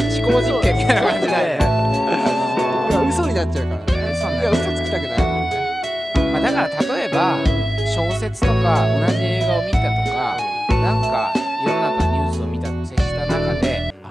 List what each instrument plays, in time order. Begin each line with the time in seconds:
Already playing: upright bass A1
0.00 trombone A2, twelve-string acoustic guitar D4, lead electric guitar E5
0.29 hollow-body jazz guitar A3 F#4 B4 E5, twelve-string acoustic guitar E4, closed hi-hat
0.63 upright bass A1, trombone A2, twelve-string acoustic guitar C#4, lead electric guitar F#5, kick, closed hi-hat, shaker
0.95 twelve-string acoustic guitar E4, closed hi-hat
1.09 trombone G2, lead electric guitar E5
1.28 trombone B2, twelve-string acoustic guitar F#4, lead electric guitar G#5, closed hi-hat
1.60 upright bass A1, trombone C#3, hollow-body jazz guitar A3 F#4 B4 E5, twelve-string acoustic guitar E4, lead electric guitar A5, kick, closed hi-hat, shaker
1.93 twelve-string acoustic guitar C#4, closed hi-hat
2.25 twelve-string acoustic guitar D5, snare, closed hi-hat
2.57 hollow-body jazz guitar A3 F#4 B4 C#5, twelve-string acoustic guitar E4, closed hi-hat
2.90 upright bass E2, twelve-string acoustic guitar C#4, closed hi-hat, shaker
3.23 twelve-string acoustic guitar E4, closed hi-hat
3.55 twelve-string acoustic guitar F#4, closed hi-hat
3.88 upright bass E2, twelve-string acoustic guitar F#4, lead electric guitar D5, kick, closed hi-hat
4.21 twelve-string acoustic guitar E4, closed hi-hat
4.52 hollow-body jazz guitar E3 D4 F#4 A4, twelve-string acoustic guitar D4, lead electric guitar E5, snare, closed hi-hat
4.85 twelve-string acoustic guitar E4, closed hi-hat
5.17 upright bass E2, hollow-body jazz guitar E3 D4 F#4 A4, twelve-string acoustic guitar E4, lead electric guitar F#5, kick, closed hi-hat
5.51 twelve-string acoustic guitar G#4, closed hi-hat
5.83 twelve-string acoustic guitar F#4, lead electric guitar E5, closed hi-hat
6.15 upright bass C#2, hollow-body jazz guitar C#3 C#4 E4 B4, twelve-string acoustic guitar F#4, kick, closed hi-hat
6.48 twelve-string acoustic guitar E4, lead electric guitar D5, closed hi-hat
6.80 twelve-string acoustic guitar C#4, lead electric guitar C#5, snare, closed hi-hat
7.12 hollow-body jazz guitar C#3 C#4 E4 B4, twelve-string acoustic guitar E4, lead electric guitar C#5, closed hi-hat
7.46 upright bass G#1, twelve-string acoustic guitar E4, lead electric guitar E5, kick, closed hi-hat
7.78 twelve-string acoustic guitar G#4, closed hi-hat
8.10 twelve-string acoustic guitar F#4, closed hi-hat
8.42 upright bass A1, hollow-body jazz guitar A3 F#4 B4 C#5, twelve-string acoustic guitar F#4, lead electric guitar C#5, kick, closed hi-hat
8.75 twelve-string acoustic guitar E4, closed hi-hat
9.08 twelve-string acoustic guitar C#4, lead electric guitar E5, snare, closed hi-hat
9.41 twelve-string acoustic guitar E4, snare, closed hi-hat
9.55 lead electric guitar D5
9.73 upright bass A1, twelve-string acoustic guitar E4, lead electric guitar F#5, kick, closed hi-hat
10.06 twelve-string acoustic guitar G#4, snare, closed hi-hat
10.38 twelve-string acoustic guitar F#4, lead electric guitar G#5, closed hi-hat
10.69 upright bass A1, hollow-body jazz guitar A3 F#4 B4 C#5, twelve-string acoustic guitar F#4, lead electric guitar A5, kick, closed hi-hat
11.02 twelve-string acoustic guitar E4, closed hi-hat
11.35 twelve-string acoustic guitar C#4, snare, closed hi-hat
11.66 hollow-body jazz guitar A3 F#4 B4 C#5, twelve-string acoustic guitar E4, closed hi-hat
12.00 upright bass E2, twelve-string acoustic guitar E4, closed hi-hat
12.33 twelve-string acoustic guitar G#4, closed hi-hat
12.65 twelve-string acoustic guitar F#4, closed hi-hat
12.97 upright bass E1, twelve-string acoustic guitar F#4, lead electric guitar D5, kick, closed hi-hat
13.29 hollow-body jazz guitar E3 D4 F#4 A4, twelve-string acoustic guitar E4, closed hi-hat
13.63 twelve-string acoustic guitar D4, lead electric guitar E5, snare, closed hi-hat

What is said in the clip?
考実験みたいな感じで、ね。あの嘘になっちゃうからね。嘘になっちゃう嘘つきたくないもんね。まあ、だから例えば、う小説とか同じ映画を見たとか、うなんか世の中ニュースを見た接した中で、うん。